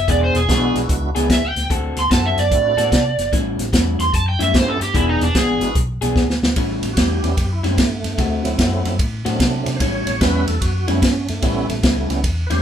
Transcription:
0.08 fingered electric bass E1, clean electric guitar E3 B3 D4 G#4, electric slide guitar D5, kick, closed hi-hat
0.24 electric slide guitar C5
0.34 fingered electric bass E1, electric slide guitar G#4, snare, closed hi-hat
0.48 fingered electric bass B1, clean electric guitar E3 B3 D4 G#4, tonewheel organ G#3 B3 D4 E4 F#4, kick, snare, closed hi-hat
0.75 fingered electric bass B1, snare, closed hi-hat
0.89 fingered electric bass C#2, kick, closed hi-hat
1.15 fingered electric bass C#2, clean electric guitar E3 B3 D4 G#4, tonewheel organ G#3 B3 D4 E4 G#4, snare, closed hi-hat
1.30 fingered electric bass D2, electric slide guitar E5, kick, snare, closed hi-hat
1.45 electric slide guitar G5
1.56 fingered electric bass D2, snare, closed hi-hat
1.70 fingered electric bass D2, clean electric guitar D3 C4 F#4 A4, kick, closed hi-hat
1.96 fingered electric bass D2, electric slide guitar C6, snare, closed hi-hat
2.10 fingered electric bass F#2, clean electric guitar D3 C4 F#4 A4, electric slide guitar A5, kick, snare, closed hi-hat
2.26 electric slide guitar E5
2.37 fingered electric bass F#2, electric slide guitar D5, snare, closed hi-hat
2.51 fingered electric bass A2, tonewheel organ A3 C4 D4 E4 F#4, kick, closed hi-hat
2.77 fingered electric bass A2, clean electric guitar D3 C4 F#4 A4, snare, closed hi-hat
2.92 fingered electric bass C3, kick, snare, closed hi-hat
3.18 fingered electric bass G1, snare, closed hi-hat
3.32 fingered electric bass A1, clean electric guitar A2 G3 C#4 E4, kick, snare, closed hi-hat
3.59 fingered electric bass A1, snare, closed hi-hat
3.73 fingered electric bass E2, clean electric guitar A2 G3 C#4 E4, kick, snare, closed hi-hat
3.98 fingered electric bass E2, electric slide guitar C6, snare, closed hi-hat
4.14 fingered electric bass F#2, electric slide guitar A5, kick, closed hi-hat
4.29 electric slide guitar G5
4.39 fingered electric bass F#2, clean electric guitar A2 G3 C#4 E4, electric slide guitar E5, snare, closed hi-hat
4.53 fingered electric bass G2, tonewheel organ A3 B3 C#4 E4 G4, electric slide guitar C5, kick, snare, closed hi-hat
4.69 electric slide guitar A4
4.80 fingered electric bass G2, electric slide guitar G4, snare, closed hi-hat
4.94 fingered electric bass E1, clean electric guitar E3 B3 D4 G#4, electric slide guitar E4, kick, closed hi-hat
5.09 electric slide guitar D#4
5.20 fingered electric bass E1, electric slide guitar D4, snare, closed hi-hat
5.35 fingered electric bass G#1, clean electric guitar E3 B3 D4 G#4, electric slide guitar G#4, kick, snare, closed hi-hat
5.61 fingered electric bass G#1, tonewheel organ G#3 B3 D4 E4 F#4, snare, closed hi-hat
5.75 fingered electric bass B1, kick, closed hi-hat
6.01 fingered electric bass B1, clean electric guitar E3 B3 D4 G#4, snare, closed hi-hat
6.16 fingered electric bass D2, kick, snare
6.30 snare
6.42 fingered electric bass D2, snare
6.56 fingered electric bass A1, clean electric guitar A2 G3 C#4 E4, kick, ride
6.82 fingered electric bass A1, snare, ride
6.93 fingered electric bass E2, clean electric guitar A2, tonewheel organ F#4, kick, ride
6.97 clean electric guitar G3 C#4 E4, tonewheel organ G4, snare
7.23 fingered electric bass E2, tonewheel organ G3 B3 C#4 E4, snare, ride
7.37 fingered electric bass F#2, kick, snare, ride
7.52 tonewheel organ E4
7.63 fingered electric bass F#2, clean electric guitar A2 G3 C#4 E4, tonewheel organ C4, snare, ride
7.78 fingered electric bass G2, tonewheel organ A3, kick, snare, ride
8.04 fingered electric bass G2, snare, ride
8.18 fingered electric bass D2, clean electric guitar D3 A3 C4 F#4, kick, snare, ride
8.44 fingered electric bass D2, tonewheel organ F#3 A3 C4 E4, snare, ride
8.59 fingered electric bass F#2, clean electric guitar D3 A3 C4 F#4, kick, snare, ride
8.84 fingered electric bass F#2, tonewheel organ F#3 A3 C4 E4, snare, ride
8.99 fingered electric bass A2, kick, ride
9.25 fingered electric bass A2, clean electric guitar D3 A3 C4 F#4, tonewheel organ F#3 A3 C4 D4, snare, ride
9.40 fingered electric bass C3, kick, snare, ride
9.66 fingered electric bass C3, snare, ride
9.76 fingered electric bass A1, clean electric guitar A2, tonewheel organ C5, kick, ride
9.80 clean electric guitar G3 C#4 E4, tonewheel organ C#5, snare
10.06 fingered electric bass A1, snare, ride
10.20 fingered electric bass E2, clean electric guitar A2 G3 C#4 E4, tonewheel organ G3 B3 C#4 E4 B4, kick, snare, ride
10.47 fingered electric bass E2, tonewheel organ A4, snare, ride
10.61 fingered electric bass F#2, tonewheel organ F#4, kick, snare, ride
10.87 fingered electric bass F#2, clean electric guitar A2 G3 C#4 E4, tonewheel organ G3 B3 C#4 E4, snare, ride
11.02 fingered electric bass G2, tonewheel organ C#4, kick, snare, ride
11.28 fingered electric bass G2, tonewheel organ A3, snare, ride
11.42 fingered electric bass A1, clean electric guitar A2 G3 C#4 E4, tonewheel organ G3 B3 C#4 E4, kick, snare, ride
11.69 fingered electric bass A1, snare, ride
11.83 fingered electric bass C#2, clean electric guitar A2 G3 C#4 E4, kick, snare, ride
12.09 fingered electric bass C#2, tonewheel organ G3 B3 C#4 E4, snare, ride
12.24 fingered electric bass E2, kick, ride
12.47 fingered electric bass E2, clean electric guitar C#4 E4, tonewheel organ B4, ride
12.51 clean electric guitar A2 G3, tonewheel organ G4 C5, snare

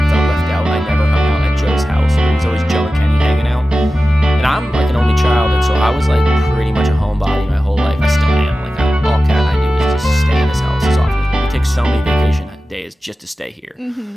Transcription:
Already playing: fingered electric bass D2, horn section F#3 A3 D4
0.14 clean electric guitar A3 D4 F#4
0.37 fingered electric bass E2
0.65 clean electric guitar A3 D4 F#4, horn section F#4
0.77 horn section E4
0.88 fingered electric bass D2, horn section F#3 A3 D4
1.16 clean electric guitar A3 D4 F#4
1.38 fingered electric bass C#2
1.67 clean electric guitar A3 D4 F#4, horn section C#4
1.90 fingered electric bass D2, horn section F#3 A3 C4
2.18 clean electric guitar A3 C4 F#4
2.42 fingered electric bass E2
2.69 clean electric guitar A3 C4 F#4, horn section E4
2.92 fingered electric bass D2, horn section F#3 A3 D4
3.20 clean electric guitar A3 D4 F#4
3.43 fingered electric bass C#2
3.71 clean electric guitar A3 D4 F#4
3.93 fingered electric bass D2, horn section F#3 A3 D4
4.22 clean electric guitar A3 D4 F#4
4.44 fingered electric bass B1
4.73 fingered electric bass C#2, clean electric guitar A3 D4 F#4, horn section E4
4.94 fingered electric bass D2, horn section A3 D4 F#4
5.24 clean electric guitar A3 D4 F#4
5.46 fingered electric bass C#2
5.75 clean electric guitar A3 D4 F#4, horn section A4
5.96 fingered electric bass D2, horn section C4 F#4 A4
6.26 clean electric guitar A3 C4 F#4
6.47 fingered electric bass C2
6.75 fingered electric bass D2, clean electric guitar A3 C4 F#4
6.98 fingered electric bass G1
7.27 clean electric guitar B3 D4 G4
7.49 fingered electric bass C#2
7.78 clean electric guitar B3 D4 G4
7.99 fingered electric bass D2, horn section F#3 A3 D4
8.28 clean electric guitar A3 D4 F#4
8.51 fingered electric bass B1
8.78 fingered electric bass C#2, clean electric guitar A3 D4 F#4, horn section E4
8.92 horn section F#4
9.01 fingered electric bass D2, horn section D4 F#4 A4
9.29 clean electric guitar A3 D4 F#4, horn section B4
9.52 fingered electric bass C#2, horn section D4 F#4 A4
9.80 clean electric guitar A3 D4 F#4
9.94 horn section B4
10.03 fingered electric bass D2, horn section F#4 A4 C5
10.31 clean electric guitar A3 C4 F#4, horn section D5
10.44 horn section F#4 B4
10.54 fingered electric bass C2
10.82 fingered electric bass D2, clean electric guitar A3 C4 F#4, horn section A4
11.04 fingered electric bass G1, horn section B3 D4 G4
11.33 clean electric guitar B3 D4 G4
11.47 horn section A4
11.55 fingered electric bass C#2, horn section G4
11.63 horn section F#4
11.74 horn section G4
11.85 clean electric guitar B3 D4 G4
12.06 fingered electric bass D2, clean electric guitar A3 D4 F#4, horn section D4

